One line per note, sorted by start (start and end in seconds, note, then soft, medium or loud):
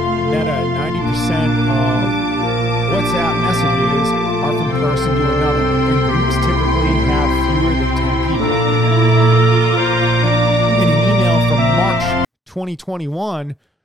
0.00 1.03 F1 soft
0.00 1.04 F2 soft
0.00 1.07 F2 soft
0.00 1.08 C3 soft
0.00 1.03 A3 soft
0.00 1.08 C4 soft
0.00 0.39 F4 medium
0.00 0.73 F4 soft
0.00 0.11 C5 soft
0.00 0.42 F5 soft
0.00 1.00 F5 soft
0.00 1.00 C6 soft
0.12 1.07 C5 soft
0.43 1.66 F5 soft
0.56 1.03 F4 medium
0.74 2.59 F4 soft
1.02 4.66 A#1 soft
1.02 4.67 A#2 soft
1.02 4.75 A#2 soft
1.02 1.97 A#3 soft
1.02 2.45 D4 medium
1.02 4.68 A5 soft
1.02 4.71 D6 soft
1.35 4.75 A#3 soft
1.67 2.29 F5 soft
1.98 2.43 G3 soft
1.98 4.75 A5 soft
2.30 3.51 F5 soft
2.43 2.90 F3 soft
2.43 2.90 A#4 medium
2.60 4.41 F4 soft
2.89 4.75 F3 soft
2.89 3.35 D4 soft
2.89 4.27 G4 medium
3.21 4.75 A3 soft
3.36 3.81 C4 soft
3.52 4.11 F5 soft
3.81 4.25 A#3 soft
3.81 4.75 A4 soft
4.12 4.75 F5 soft
4.26 4.71 A3 soft
4.26 4.71 F4 medium
4.43 4.75 F4 soft
4.71 8.36 C2 soft
4.71 8.36 C3 medium
4.71 8.44 C3 soft
4.71 5.17 C4 soft
4.71 6.10 A4 medium
4.71 8.40 G5 soft
4.71 8.41 C6 soft
5.02 6.85 G3 soft
5.17 5.62 D4 soft
5.33 5.93 C5 soft
5.63 6.10 C4 medium
5.63 7.44 G4 soft
5.94 7.15 C5 soft
6.09 6.55 A#3 soft
6.09 6.57 G4 medium
6.26 8.08 E4 soft
6.55 7.01 A3 medium
6.55 8.45 C4 soft
6.55 7.76 E4 medium
6.86 8.44 G3 soft
7.02 7.46 G3 soft
7.16 7.75 C5 soft
7.46 8.40 C4 medium
7.46 8.44 G4 soft
7.76 8.44 C5 soft
7.93 8.42 E4 medium
8.09 8.44 E4 soft
8.39 11.99 A#1 medium
8.39 11.99 A#2 medium
8.39 12.07 A#2 medium
8.39 8.86 D4 medium
8.39 9.79 A4 medium
8.39 11.99 A#5 medium
8.39 11.99 D6 soft
8.72 10.52 A#3 soft
8.86 9.32 E4 medium
9.02 9.61 D5 soft
9.33 10.23 F4 medium
9.63 10.82 D5 soft
9.77 10.25 C5 medium
9.93 11.72 F4 soft
10.23 12.25 F3 soft
10.23 10.68 D4 medium
10.23 11.57 D5 medium
10.53 12.06 A#3 soft
10.68 11.13 A3 soft
10.83 11.42 D5 soft
11.13 11.58 A#3 medium
11.13 12.06 A#4 soft
11.43 12.06 D5 soft
11.57 12.02 C4 medium
11.57 12.03 E5 medium
11.73 12.25 F4 soft
12.02 12.25 F1 medium
12.02 12.25 F2 medium
12.02 12.25 C4 medium
12.02 12.25 F5 medium
12.02 12.25 A5 medium
12.02 12.25 C6 medium